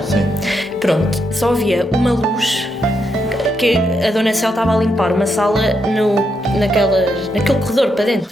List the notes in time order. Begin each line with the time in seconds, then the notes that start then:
Already playing: G4 A4
0.08 G1 G3 D5
0.71 A4
1.00 G1 G3
1.30 A3
1.60 B3
1.91 C2 C3 G5
2.24 A5
2.54 G4
2.82 C2 G3 F5
3.14 A4 E5
3.43 E4 D5
3.74 F2 F3 E5
4.35 F4
4.64 F2 A3
4.96 A4
5.25 E4
5.55 C2 C3 E5
5.84 G5
6.16 G4 A5
6.45 C2 G3 G5
6.70 F5
6.76 A4 E5
7.07 E4 C5
7.38 G1 G3 B4
7.99 G4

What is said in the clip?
escuro, sim. Pronto, só havia uma luz que a Dona Céu estava a limpar uma sala no, naquelas, naquele corredor para dentro,